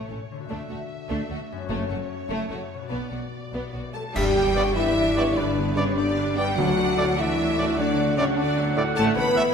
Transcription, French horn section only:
3.94 4.04 A4 medium
4.16 4.76 G4 loud
4.76 5.36 E4 loud
5.38 5.78 D4 medium
5.78 5.97 C#4 medium
5.94 6.36 D4 loud
6.36 6.57 G4 loud
6.58 7.17 F#4 loud
7.19 7.77 E4 medium
7.79 8.18 D4 loud
8.17 8.37 C#4 loud
8.36 8.76 D4 loud
8.96 9.05 A4 loud
9.16 9.54 B4 loud

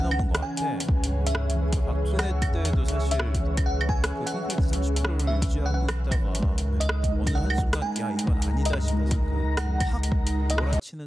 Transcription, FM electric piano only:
0.00 0.21 F#5 medium
0.42 0.67 G#5 medium
1.26 1.51 E5 medium
2.19 2.51 F#5 medium
3.11 3.43 E5 medium
3.66 3.90 F#5 medium
3.89 4.24 G#5 medium
4.26 4.51 F#5 medium
5.27 5.52 E5 medium
5.66 5.71 F#5 medium
5.74 5.83 F#5 medium
6.80 7.12 D#5 medium
7.35 7.60 F#5 medium
7.82 8.06 G#5 medium
8.66 8.89 D#5 medium
9.58 9.89 F#5 medium
10.50 10.80 D#5 medium

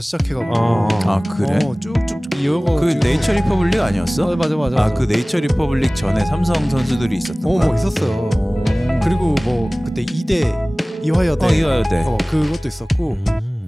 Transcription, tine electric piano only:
0.20 3.02 F#2 medium
0.53 3.01 E3 medium
0.90 3.02 F#3 medium
1.26 3.02 G#3 medium
1.95 3.02 B3 medium
2.32 3.02 F#4 medium
2.66 3.02 E5 medium
3.03 5.82 E3 medium
3.36 5.84 F#3 medium
3.72 5.84 A3 medium
4.07 5.84 B3 medium
4.78 5.84 G#4 medium
5.13 5.84 A4 loud
5.49 5.84 B4 loud
5.83 8.66 E3 loud
6.19 8.66 F#3 medium
6.56 8.67 A3 medium
6.90 8.67 B3 medium
7.61 8.67 G#4 medium
7.96 8.67 A4 loud
8.31 8.66 B4 medium
8.67 11.49 E3 medium
9.01 11.49 F#3 medium
9.37 11.49 A3 medium
9.72 11.49 B3 medium
10.43 11.49 G#4 medium
10.79 11.49 A4 loud
11.14 11.49 B4 loud

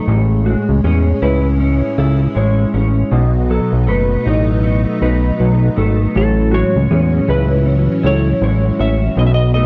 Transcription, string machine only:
0.08 3.09 G#3 medium
0.08 3.09 C#4 medium
3.12 9.65 F#3 medium
3.12 6.12 B3 medium
3.12 6.12 D#4 medium
6.15 9.15 E3 medium
6.15 9.15 C#4 medium
9.17 9.65 B3 medium
9.17 9.65 D#4 loud

